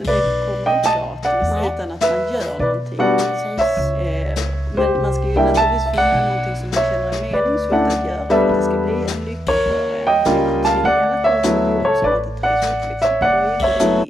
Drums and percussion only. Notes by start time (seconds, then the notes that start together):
0.04 kick, ride
0.25 brush sweep
0.83 snare, hi-hat pedal
1.22 snare
1.42 brush sweep, kick
2.00 snare, hi-hat pedal
2.40 snare
2.60 brush sweep, kick
3.18 snare, hi-hat pedal
3.57 kick, snare
3.77 brush sweep, kick
4.36 snare, hi-hat pedal
4.95 brush sweep, kick
5.34 kick
5.54 snare, hi-hat pedal
5.93 kick, ride
6.14 brush sweep
6.72 snare, hi-hat pedal
7.12 snare
7.31 brush sweep, kick
7.89 snare, hi-hat pedal
8.30 snare
8.49 brush sweep, kick
9.07 snare, hi-hat pedal
9.46 kick, ride
9.66 brush sweep
10.25 snare, hi-hat pedal
10.65 snare
10.84 brush sweep, kick
11.43 snare, hi-hat pedal
12.02 brush sweep, kick
12.61 snare, hi-hat pedal
12.82 snare
13.01 snare
13.21 brush sweep, kick
13.59 kick, ride
13.79 hi-hat pedal